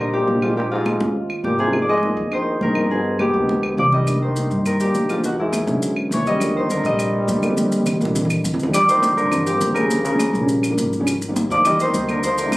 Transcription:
Already playing: upright bass A#1, upright piano G3 A#3 D4 G4, harp C5 D#5
0.13 trombone A#2, harp G4, high conga
0.27 upright bass A#1, upright piano G3 A#3 D4 F4, high conga
0.42 trombone G#2, upright piano G3 A#3 D4 F4, harp F4, claves
0.49 upright piano G3 A#3 D4 G4
0.56 trombone A#2, harp G4, high conga
0.71 trombone G#2, harp F4, high conga
0.86 high conga, claves
1.00 upright bass D#2, upright piano G#3 C4 C#4 F4, high conga
1.15 high conga
1.30 high conga, claves
1.44 upright bass G#1, trombone A#2, harp G4, high conga
1.58 trombone C3, harp G#4, high conga
1.66 upright piano G3 A#3 C#4 F4
1.73 upright piano F3 A#3 C4 D#4, high conga, claves
1.81 trombone F3, harp D5
1.88 trombone G#3, harp D#5, high conga
2.02 upright piano F3 A#3 C4 D#4, high conga
2.17 upright bass D#2
2.24 upright piano F3 A#3 C4 D4
2.32 trombone D#3, harp C5, high conga, claves
2.47 high conga
2.61 upright bass G2, trombone D#3, upright piano F3 A#3 C4 D4, harp A#4, high conga
2.75 upright piano F3 A#3 C4 D#4, claves
2.82 upright piano F3 A#3 C4 D4
2.90 trombone B2, harp G#4, high conga
3.05 high conga
3.19 trombone B2, harp G4, high conga, claves
3.33 upright bass D2, upright piano F3 G#3 B3 D4
3.49 high conga
3.63 claves
3.77 upright bass C2, trombone F3, harp D5, low conga
3.92 trombone G3, harp D#5, low conga
3.99 upright piano F3 G#3 B3 D4
4.07 upright piano D#3 G3 A#3 D4, high conga, claves, maracas
4.22 trombone D#3, harp C5, high conga
4.36 upright piano D#3 G3 A#3 D4, high conga, maracas
4.51 upright bass G2, maracas
4.57 upright piano D#3 G3 A#3 D#4
4.66 trombone D#3, harp A#4, high conga, claves, maracas
4.80 trombone A#2, harp G4, high conga, maracas
4.94 upright bass E2, upright piano D#3 G3 A#3 D4, high conga, maracas
5.09 trombone G#2, upright piano D#3 G3 A#3 D4, harp F4, high conga, claves, maracas
5.16 upright piano D#3 G3 A#3 D4
5.24 trombone B2, harp F#4, high conga, maracas
5.38 trombone G#2, harp E4, high conga
5.53 high conga, claves, maracas
5.67 upright bass B1, upright piano D3 F#3 G#3 C#4, high conga, maracas
5.82 high conga, maracas
5.96 high conga, claves
6.11 upright bass D#2, trombone E3, harp C#5, high conga, maracas
6.26 trombone G3, harp D#5, high conga, maracas
6.33 upright piano D3 F#3 G#3 C#4
6.40 upright piano D3 F3 G3 A#3, high conga, claves, maracas
6.55 trombone D#3, harp C5, high conga
6.69 upright piano D3 F3 G3 C4, trombone D3, harp A#4, high conga, maracas
6.84 upright bass A#1, trombone G3, harp D#5, maracas
6.91 upright piano D3 F3 G3 C4
6.99 high conga, claves, maracas
7.13 high conga
7.27 upright bass D#2, upright piano D3 F3 G3 A#3, high conga, maracas
7.42 upright piano D3 F3 G3 A#3, high conga, claves, maracas
7.49 upright piano D3 F3 G3 C4
7.57 high conga, maracas
7.72 maracas
7.76 high conga
7.86 low conga, claves, maracas
7.96 high conga
8.00 upright bass A#1, upright piano D3 F3 G3 A#3, maracas
8.05 low conga
8.15 low conga, maracas
8.25 low conga
8.30 claves, maracas
8.44 upright bass D#2, low conga, maracas
8.54 low conga
8.60 low conga, maracas
8.66 upright piano D3 F3 G3 C4
8.73 trombone G3, harp D5, high conga, claves, maracas
8.88 trombone D#3, harp C5, high conga, maracas
8.95 upright piano D3 F3 G3 A#3
9.03 high conga, maracas
9.16 upright bass G2, trombone D3, harp A#4, high conga, maracas
9.24 upright piano D3 F3 G3 C4
9.31 high conga, low conga, claves, maracas
9.45 trombone A#2, harp G4, high conga, maracas
9.53 upright piano D3 F3 G3 C4
9.61 upright bass D#2, high conga, maracas
9.74 trombone C#3, harp A#4, high conga, claves, maracas
9.83 upright piano D3 F3 G3 A#3
9.90 high conga, maracas
10.04 trombone C#3, harp A#4, high conga, maracas
10.12 upright piano C#3 F3 G3 A#3
10.19 high conga, claves, maracas
10.33 upright bass A#1, high conga, maracas
10.41 upright piano C#3 F3 G3 C#4
10.49 high conga, maracas
10.63 high conga, claves, maracas
10.70 upright piano C#3 F3 G3 A#3
10.77 upright bass G#1, high conga, maracas
10.93 high conga, maracas
10.99 upright piano C#3 F3 G3 C#4
11.07 high conga, claves, maracas
11.22 high conga, maracas
11.28 upright piano D#3 G3 A#3 C4
11.36 high conga, maracas
11.50 upright bass D#2, trombone F3, harp D5, high conga, maracas
11.58 upright piano D#3 G3 A#3 D#4
11.65 trombone G3, harp D#5, high conga, low conga, claves, maracas
11.80 trombone D#3, harp C5, high conga, maracas
11.86 upright piano D#3 G3 A#3 C4
11.94 upright bass D2, high conga, maracas
12.09 trombone D3, harp A#4, high conga, claves, maracas
12.16 upright piano D#3 G3 A#3 C4
12.23 trombone F3, harp C5, high conga, maracas
12.38 trombone D3, harp A#4, high conga, maracas
12.45 upright piano F3 G#3 C4 E4
12.52 high conga, claves, maracas

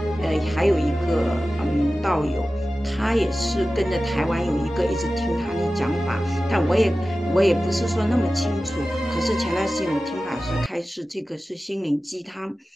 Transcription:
Already playing: double bass section D#2, viola section G#3, cello section G#4, violin section G#5
0.03 violin section C5
0.21 cello section F#4, violin section D#5 F#5
0.41 cello section D#4, violin section C5 D#5
0.61 viola section C4, cello section F4, violin section D#5 F5
0.85 violin section C5
1.04 viola section A#3, violin section D#5
1.27 violin section C5
1.44 viola section G#3, violin section D#5
1.65 violin section C5
1.81 viola section G#3, cello section D#4, violin section D#5
2.05 violin section C5
2.24 double bass section C#2, violin section F5
2.45 violin section C#5
2.64 violin section F5
2.85 violin section C#5
2.97 cello section F#4
3.04 viola section C#4, cello section F4, violin section F5
3.25 violin section C#5
3.44 viola section A#3, violin section F5
3.65 violin section C#5
3.84 cello section A#4, violin section F5 A#5
4.06 violin section C#5
4.25 cello section G#4, violin section F5 G#5
4.48 violin section C#5
4.65 cello section A#4, violin section F5 A#5
4.87 violin section C#5
5.08 violin section F5
5.26 violin section C#5
5.45 double bass section F2, viola section G#3, cello section G#4, violin section F5 G#5
5.65 violin section C#5
5.85 viola section C4, violin section F5
6.04 violin section C#5
6.24 viola section C#4, violin section F5
6.45 violin section C#5
6.64 viola section A#3, cello section F#4, violin section F5 F#5
6.86 violin section C#5
7.04 viola section G#3, cello section F4, violin section F5
7.24 violin section C#5
7.46 violin section F5
7.65 violin section C#5
7.86 viola section C#4, violin section F5
8.07 violin section C#5
8.24 cello section D#4, violin section D#5 F5
8.45 cello section G#4, violin section C#5 G#5
8.64 double bass section D#2, viola section C4, cello section C5, violin section C#5 C6
8.83 violin section D#5
9.04 viola section A#3, violin section F#5
9.24 violin section A#5
9.45 viola section D#4, violin section F#5
9.66 violin section D#5
9.88 viola section C#4, cello section A#4, violin section C#5 A#5
10.11 violin section D#5
10.33 double bass section A#1, viola section C4, cello section D#5, violin section F#5 D#6
10.55 violin section A#5

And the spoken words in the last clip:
呃，还有一个嗯道友，他也是跟着台湾有一个一直听他那讲法，但我也我也不是说那么清楚。可是前段时间我听法师开示，这个是心灵鸡汤。